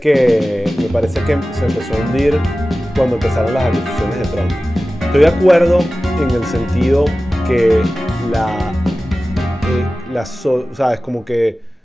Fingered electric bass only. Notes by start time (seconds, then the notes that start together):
1.16 F1
1.55 F1
1.93 C2
2.19 muted fingered electric bass stroke
2.32 F2
2.57 D#2
2.70 G#1
2.96 G1
3.21 F1
3.60 F1
3.99 C2
4.24 muted fingered electric bass stroke
4.37 F2
4.63 D#2
4.76 G#1
5.01 D#2
5.66 D#2
6.04 D#2
6.42 D#3
6.68 F2
6.81 D#2
7.07 C#2
7.32 D#2
7.71 D#2
8.09 A#2
8.47 D#3
8.73 D#2
8.99 C2
9.12 C#2
9.24 D#2
9.37 F1
9.63 F1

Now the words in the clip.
que me parece que se empezó a hundir cuando empezaron las acusaciones de Trump. Estoy de acuerdo en el sentido que la, eh, la so- sabes, como que